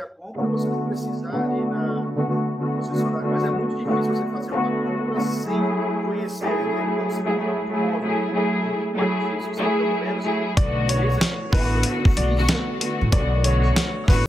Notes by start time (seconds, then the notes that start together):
0.36 D3 A3 B3 F#4
1.31 D3 A3 B3 F#4
2.15 D3 A3 B3 F#4
2.26 D3 A3 B3 F#4
2.58 D3 A3 B3 F#4
2.90 D3 A3 B3 F#4
3.20 D3 A3 B3 F#4
3.86 D3 A3 B3 F#4
4.51 D3 A3 B3 F#4
5.14 D3 A3 B3 F#4
5.44 F#3 A3 E4 G#4
6.41 F#3 A3 E4 G#4
7.24 F#3 A3 E4 G#4
7.37 F#3 A3 E4 G#4
7.69 F#3 A3 E4 G#4
8.00 F#3 A3 E4 G#4
8.31 F#3 A3 E4 G#4
8.95 F#3 A3 E4 G#4
9.58 F#3 A3 E4 G#4
10.23 F#3 A3 E4 G#4
10.57 B1 D3 A3 B3 F#4 D5, kick, closed hi-hat
10.89 C#5, closed hi-hat
11.21 snare, closed hi-hat
11.52 A1 D3 A3 B3 F#4 B4, kick, open hi-hat
11.83 closed hi-hat
12.05 muted upright bass stroke, kick
12.17 B1 D5, closed hi-hat
12.36 D3 A3 B3 F#4
12.47 D3 A3 B3 F#4, snare, closed hi-hat
12.79 D3 A3 B3 F#4, closed hi-hat
13.01 A1
13.11 B1 D3 A3 B3 F#4 D5, kick, closed hi-hat
13.41 D3 A3 B3 F#4 C#5, closed hi-hat
13.76 snare, closed hi-hat
14.08 A1 D3 A3 B3 F#4 B4, kick, open hi-hat